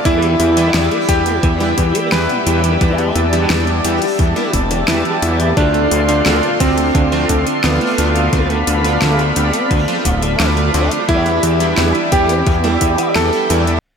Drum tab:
HH |xxxxxxxxxxxxxxxx|xxxxxxxxxxxxxxxx|xxxxxxxxxxxxxxxx|xxxxxxxxxxxxxxxx|
SD |----o-------o---|----o-------o---|----o-------o---|----o-------o---|
BD |o-----o-o-o-----|o-------o-o-----|o-----o-o-o-----|o-------o-o-----|

HH |xxxxxxxxxxxxxxxx|
SD |----o-------o---|
BD |o-----o-o-o-----|